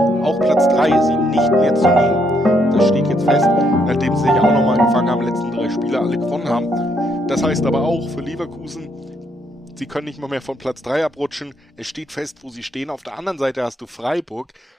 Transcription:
0.00 0.86 A#2 soft
0.00 0.38 C#5 soft
0.00 0.42 G#5 medium
0.08 0.38 F#3 soft
0.25 0.87 A#3 soft
0.39 0.86 F#3 soft
0.39 0.56 C5 soft
0.39 0.57 D#5 soft
0.57 0.88 C#4 soft
0.57 0.87 C#5 soft
0.57 0.86 F5 soft
0.73 0.88 F#4 soft
0.88 1.80 D#2 soft
0.88 1.34 D#5 soft
0.88 1.39 G5 medium
1.03 1.32 A#2 soft
1.18 1.80 D#3 soft
1.34 1.80 A#2 soft
1.34 1.53 F5 medium
1.38 1.52 D5 soft
1.51 1.82 G3 soft
1.51 1.81 C5 soft
1.51 1.84 D#5 soft
1.65 1.81 A#3 soft
1.82 2.75 F2 soft
1.82 1.90 C5 soft
1.82 1.90 F5 medium
1.87 1.95 D#5 soft
1.95 2.28 C3 soft
1.95 2.43 D5 soft
1.95 2.48 F5 medium
2.11 2.75 F3 soft
2.29 2.76 C3 soft
2.45 2.76 A3 soft
2.45 2.75 C5 soft
2.45 2.79 D#5 medium
2.60 2.77 C4 soft
2.75 3.71 G2 soft
2.75 3.24 A#4 soft
2.75 3.26 D5 medium
2.93 3.24 D3 soft
3.09 3.73 F3 soft
3.25 3.73 D3 soft
3.25 3.42 D5 soft
3.25 3.44 F5 medium
3.41 3.74 A#3 soft
3.41 4.22 D5 soft
3.41 4.21 G5 medium
3.58 3.74 D4 soft
3.73 4.74 F2 soft
3.90 4.23 C3 soft
4.07 4.76 D3 soft
4.25 4.77 C3 soft
4.25 4.42 F5 soft
4.25 4.44 A5 medium
4.42 4.77 A3 soft
4.42 4.77 D5 soft
4.42 4.78 F5 medium
4.60 4.78 C4 soft
4.77 7.48 A#2 soft
4.77 6.43 F5 soft
4.77 6.43 A#5 medium
4.95 5.32 F3 soft
5.15 6.46 A#3 soft
5.34 5.99 F3 soft
5.57 6.96 D4 soft
5.77 7.24 F4 soft
6.00 6.71 F3 soft
6.22 6.45 D5 soft
6.47 7.50 A#3 soft
6.47 6.70 D5 soft
6.72 7.51 F3 soft
6.72 6.96 F5 soft
6.97 7.51 D4 soft
6.97 7.49 G5 soft
7.26 7.53 F4 soft
7.37 10.85 A#1 soft
7.43 10.91 F2 soft
7.49 10.98 D3 soft
7.56 11.05 A#3 soft
7.62 11.11 F4 soft
7.70 11.18 A#4 soft

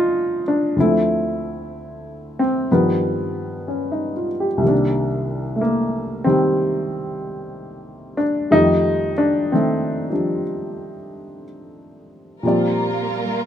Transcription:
0.00 0.77 G2 soft
0.00 0.77 A#2 soft
0.00 0.75 F3 medium
0.00 0.75 A#3 medium
0.00 0.78 C4 medium
0.00 0.48 D4 medium
0.00 0.78 D#4 medium
0.00 0.42 F4 medium
0.00 0.77 A4 soft
0.48 0.76 D4 medium
0.76 2.69 D2 soft
0.76 2.70 D3 soft
0.76 2.71 F3 soft
0.76 2.38 C4 soft
0.80 2.68 A3 medium
0.80 2.43 E4 medium
2.39 2.68 C4 medium
2.71 4.63 G2 soft
2.71 4.62 D#3 soft
2.71 4.64 F3 soft
2.71 4.26 B3 medium
2.71 4.64 A#4 soft
3.68 4.11 C#4 soft
3.92 4.31 D#4 soft
4.17 4.45 F4 soft
4.40 4.73 G4 soft
4.58 8.47 C2 soft
4.58 8.48 C3 soft
4.64 6.25 D#3 soft
4.64 5.60 A#3 soft
4.68 8.16 D4 medium
5.56 5.60 A3 soft
5.61 6.25 A#3 medium
6.24 8.14 D#3 medium
6.24 8.14 G3 medium
6.24 8.22 C4 medium
8.17 8.48 D4 medium
8.51 12.44 F2 soft
8.51 9.52 D#3 soft
8.51 10.08 F3 soft
8.51 8.53 G3 soft
8.51 10.10 G3 medium
8.51 9.53 A3 soft
8.51 9.11 D#4 medium
9.18 9.50 D4 medium
9.52 11.43 D#3 medium
9.52 11.44 A3 soft
9.52 10.43 C4 medium
10.10 12.42 F3 soft
10.10 12.44 G3 soft
10.10 12.45 D4 soft
12.42 13.46 A#2 soft
12.42 13.46 F3 soft
12.42 13.46 G3 medium
12.42 13.46 G3 soft
12.42 13.46 A#3 medium
12.42 13.46 F4 medium
12.42 13.46 A#4 medium
12.46 13.46 C4 soft
12.46 13.46 D5 medium

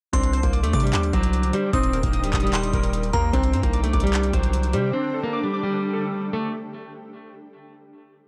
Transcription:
0.13 0.42 C2 loud
0.13 0.42 C4 loud
0.13 0.92 D4 medium
0.13 1.72 D4 medium
0.13 1.72 C5 medium
0.13 6.49 G5 loud
0.13 0.70 C6 loud
0.13 kick loud
0.13 closed hi-hat medium
0.23 closed hi-hat medium
0.33 1.12 C5 medium
0.33 closed hi-hat medium
0.43 0.65 C2 loud
0.43 0.62 A#3 medium
0.43 kick medium
0.43 closed hi-hat medium
0.53 0.72 D6 medium
0.53 closed hi-hat medium
0.63 0.73 D#2 loud
0.63 0.82 A3 medium
0.63 closed hi-hat medium
0.73 0.95 C3 loud
0.73 1.69 D6 medium
0.73 1.73 D6 loud
0.73 kick loud
0.73 closed hi-hat medium
0.80 1.12 G3 medium
0.80 closed hi-hat medium
0.87 closed hi-hat medium
0.93 1.12 D#2 loud
0.93 1.73 D4 medium
0.93 clap loud
0.93 closed hi-hat medium
1.03 closed hi-hat medium
1.13 1.52 C2 loud
1.13 1.51 F#3 medium
1.13 1.53 C5 medium
1.13 kick loud
1.13 closed hi-hat medium
1.23 closed hi-hat medium
1.33 closed hi-hat medium
1.43 closed hi-hat soft
1.53 1.72 G3 medium
1.53 1.74 C5 medium
1.53 closed hi-hat medium
1.73 2.02 D#1 loud
1.73 2.02 C4 loud
1.73 2.53 D#4 medium
1.73 3.32 D#4 medium
1.73 3.32 A#4 medium
1.73 2.49 D#6 loud
1.73 kick loud
1.73 closed hi-hat medium
1.83 closed hi-hat medium
1.93 2.73 A#4 medium
1.93 closed hi-hat medium
2.03 2.25 D#1 loud
2.03 2.22 A#3 medium
2.03 kick medium
2.03 closed hi-hat medium
2.13 2.32 D#6 medium
2.13 closed hi-hat medium
2.23 2.33 D1 loud
2.23 2.42 G3 medium
2.23 closed hi-hat medium
2.33 2.72 D#1 loud
2.33 3.34 D#6 loud
2.33 kick loud
2.33 clap loud
2.33 closed hi-hat medium
2.40 3.09 G3 medium
2.40 closed hi-hat medium
2.47 closed hi-hat medium
2.53 3.34 D#4 medium
2.53 3.10 C6 medium
2.53 clap loud
2.53 closed hi-hat medium
2.63 closed hi-hat medium
2.73 3.12 D#1 loud
2.73 3.12 A#4 medium
2.73 kick loud
2.73 closed hi-hat medium
2.83 closed hi-hat medium
2.93 closed hi-hat medium
3.03 closed hi-hat soft
3.13 3.33 D#2 loud
3.13 3.32 A#3 medium
3.13 3.33 A#4 medium
3.13 3.32 A#5 medium
3.13 kick loud
3.13 closed hi-hat medium
3.33 3.55 C2 loud
3.33 3.62 C4 loud
3.33 6.50 D4 medium
3.33 4.12 D4 medium
3.33 4.92 C5 medium
3.33 kick loud
3.33 closed hi-hat medium
3.43 closed hi-hat medium
3.53 3.63 G2 loud
3.53 4.32 C5 medium
3.53 closed hi-hat medium
3.63 3.92 C2 loud
3.63 3.82 A#3 medium
3.63 kick medium
3.63 closed hi-hat medium
3.73 3.92 D6 medium
3.73 closed hi-hat medium
3.83 4.02 A3 medium
3.83 closed hi-hat medium
3.93 4.32 C2 loud
3.93 4.93 D6 loud
3.93 kick loud
3.93 closed hi-hat medium
4.00 4.32 G3 medium
4.00 closed hi-hat medium
4.07 closed hi-hat medium
4.13 4.92 D4 medium
4.13 clap loud
4.13 closed hi-hat medium
4.23 closed hi-hat medium
4.33 4.75 C2 loud
4.33 4.71 F#3 medium
4.33 4.72 C5 medium
4.33 kick loud
4.33 closed hi-hat medium
4.43 closed hi-hat medium
4.53 closed hi-hat medium
4.63 closed hi-hat soft
4.73 4.92 C3 loud
4.73 4.92 G3 medium
4.73 4.93 C5 medium
4.73 closed hi-hat medium
4.93 5.22 C4 loud
4.93 5.73 D4 loud
4.93 6.52 G4 medium
4.93 6.52 A4 medium
5.14 5.92 A4 medium
5.23 5.42 A#3 medium
5.33 5.52 D6 medium
5.44 5.62 G3 medium
5.53 6.53 D6 medium
5.63 6.29 G3 medium
5.74 6.54 D4 medium
5.93 6.32 A4 medium
6.33 6.52 A3 medium
6.33 6.53 A4 medium

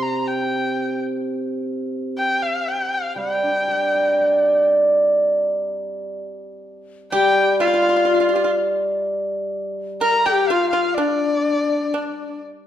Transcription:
0.00 2.18 C3 medium
0.00 0.28 A#5 medium
0.27 0.98 G5 medium
2.18 2.44 G5 medium
2.42 2.70 F5 medium
2.68 2.95 G5 medium
2.94 3.17 F5 medium
3.16 6.15 G3 soft
3.16 4.64 G5 medium
3.43 5.43 D4 soft
3.68 5.67 G4 soft
3.95 5.92 A#4 soft
4.21 6.17 D5 soft
7.12 10.02 G3 medium
7.12 7.57 G4 medium
7.12 7.62 G4 medium
7.12 7.57 G5 loud
7.60 7.66 F4 medium
7.60 8.35 F4 medium
7.60 8.53 F5 medium
7.67 7.72 F4 soft
7.74 7.81 F4 soft
7.82 7.88 F4 soft
7.89 7.95 F4 medium
7.96 8.04 F4 soft
8.05 8.12 F4 medium
8.14 8.19 F4 soft
8.20 8.27 F4 soft
8.29 8.34 F4 soft
8.33 8.42 F4 medium
8.33 8.58 G4 medium
8.44 8.50 F4 medium
10.01 10.24 A#4 medium
10.01 10.27 A#5 loud
10.26 10.48 G4 medium
10.26 10.53 G4 medium
10.26 10.49 G5 medium
10.47 10.72 F4 medium
10.47 10.69 F5 medium
10.52 11.00 F4 medium
10.70 10.95 F4 medium
10.70 10.96 F5 medium
10.94 11.89 D4 medium
10.94 12.39 D5 medium
10.98 12.41 D4 medium
11.94 12.38 D4 medium

